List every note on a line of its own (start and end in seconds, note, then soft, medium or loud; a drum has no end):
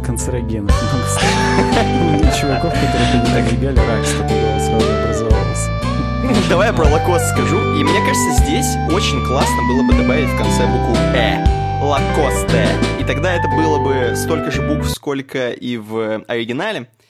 0.00 0.54 C2 medium
0.00 0.16 E2 medium
0.00 0.14 C3 medium
0.00 0.40 A4 medium
0.19 0.67 F2 medium
0.69 1.16 G1 medium
0.69 1.68 G2 medium
0.69 2.21 B4 medium
0.69 1.17 D5 medium
0.69 2.22 D5 medium
0.69 2.22 G5 medium
0.69 kick loud
0.69 crash loud
1.20 1.65 A1 medium
1.20 1.70 D3 medium
1.20 1.70 G3 medium
1.20 1.71 B3 loud
1.20 1.74 A5 loud
1.20 ride medium
1.25 1.71 G4 medium
1.72 2.16 G1 medium
1.72 2.21 D3 medium
1.72 2.22 G3 loud
1.72 2.22 B3 loud
1.72 2.22 G4 loud
1.72 2.22 G5 loud
1.72 snare medium
1.72 ride medium
2.23 2.69 F1 medium
2.23 3.21 F2 medium
2.23 3.75 A4 medium
2.23 2.49 D5 medium
2.23 2.71 F5 loud
2.23 3.77 F5 medium
2.23 kick loud
2.23 ride medium
2.49 3.76 C5 medium
2.74 3.18 B1 medium
2.74 3.24 B2 medium
2.74 3.47 F5 medium
2.74 ride medium
3.25 3.70 C2 medium
3.25 3.75 C3 medium
3.25 snare medium
3.25 ride medium
3.76 5.15 D2 medium
3.76 4.28 D3 medium
3.76 3.86 G4 medium
3.76 6.82 A4 medium
3.76 3.87 B4 medium
3.76 4.03 C5 medium
3.76 4.23 D5 medium
3.76 4.04 F5 medium
3.76 kick loud
3.76 ride medium
4.03 6.82 D5 medium
4.03 6.83 G5 medium
4.22 4.31 F#5 medium
4.28 4.77 D3 medium
4.28 4.78 A3 medium
4.28 4.78 D4 medium
4.28 4.78 G4 loud
4.28 4.80 G5 loud
4.28 ride medium
4.79 5.04 D3 medium
4.79 5.05 A3 medium
4.79 5.05 D4 loud
4.79 5.04 G4 loud
4.79 5.28 E5 loud
4.79 snare medium
4.79 ride medium
5.05 5.31 D4 soft
5.05 5.30 G4 medium
5.30 5.77 A1 medium
5.30 6.28 A2 medium
5.30 5.41 G4 medium
5.30 5.41 B4 medium
5.30 5.80 D5 medium
5.30 kick loud
5.30 ride medium
5.82 6.26 B1 medium
5.82 6.31 B2 medium
5.82 6.56 D5 medium
5.82 ride medium
6.34 6.77 A1 medium
6.34 6.83 A2 medium
6.34 snare medium
6.34 ride medium
6.84 8.23 G1 medium
6.84 7.83 G2 medium
6.84 9.90 B4 medium
6.84 9.90 D5 medium
6.84 7.22 G5 loud
6.84 9.90 G5 medium
6.84 kick loud
6.84 ride medium
7.22 7.37 F5 loud
7.35 7.60 D3 medium
7.35 7.61 G3 medium
7.35 7.61 B3 loud
7.35 7.61 G4 loud
7.35 7.88 D6 loud
7.35 ride medium
7.62 7.87 B3 medium
7.62 7.86 G4 medium
7.87 8.12 D3 medium
7.87 8.12 G3 loud
7.87 8.13 B3 medium
7.87 8.12 G4 medium
7.87 8.33 B5 loud
7.87 snare medium
7.87 ride medium
8.13 8.38 B3 soft
8.13 8.37 G4 medium
8.31 8.39 F#5 medium
8.37 9.76 D2 medium
8.37 9.36 D3 medium
8.37 8.88 G5 loud
8.37 kick loud
8.37 ride medium
8.88 9.38 A2 medium
8.88 9.37 D6 loud
8.88 ride medium
9.39 9.90 B2 medium
9.39 9.87 B5 loud
9.39 snare medium
9.39 ride medium
9.91 11.30 C2 loud
9.91 10.90 C3 medium
9.91 12.96 C5 medium
9.91 10.29 D5 medium
9.91 10.18 D5 medium
9.91 12.97 G5 medium
9.91 kick loud
9.91 ride medium
10.18 12.97 E5 medium
10.29 10.43 C5 medium
10.42 10.68 E3 medium
10.42 10.68 G3 medium
10.42 10.69 D4 loud
10.42 10.68 E4 loud
10.42 10.68 A5 medium
10.42 ride medium
10.67 10.94 E4 medium
10.67 10.93 G5 medium
10.71 10.94 D4 medium
10.94 11.43 E3 medium
10.94 11.44 G3 medium
10.94 11.44 D4 loud
10.94 11.44 E4 loud
10.94 11.21 E5 medium
10.94 snare medium
10.94 ride medium
11.20 12.48 G5 medium
11.45 11.92 G1 medium
11.45 12.43 G2 medium
11.45 kick loud
11.45 ride medium
11.96 12.41 B1 medium
11.96 12.45 E3 medium
11.96 12.46 G3 medium
11.96 12.46 D4 medium
11.96 12.46 E4 loud
11.96 12.09 D5 medium
11.96 ride medium
12.09 12.22 C5 medium
12.23 12.35 B4 medium
12.36 12.48 D5 medium
12.47 12.92 A1 medium
12.47 12.73 E3 medium
12.47 12.74 G3 loud
12.47 12.74 D4 medium
12.47 12.73 E4 medium
12.47 12.73 C5 medium
12.47 snare medium
12.65 snare medium
12.74 12.99 D4 soft
12.74 12.98 E4 medium
12.74 12.99 G4 medium
12.74 13.01 D5 medium
12.82 snare loud
12.99 14.38 G1 medium
12.99 13.97 G2 medium
12.99 13.27 D5 medium
13.28 14.02 A5 medium
13.50 13.99 D3 soft
13.50 14.00 G3 medium
13.50 14.00 B3 medium
13.50 14.00 G4 medium
14.02 14.27 D3 medium
14.02 14.27 G3 medium
14.02 14.28 B3 medium
14.02 14.27 G4 medium
14.02 14.29 G5 medium
14.28 14.53 B3 soft
14.28 14.53 G4 soft
14.28 14.55 E5 medium
14.54 14.94 D2 medium
14.54 14.94 D3 medium
14.54 14.80 D5 medium
14.80 14.94 B4 medium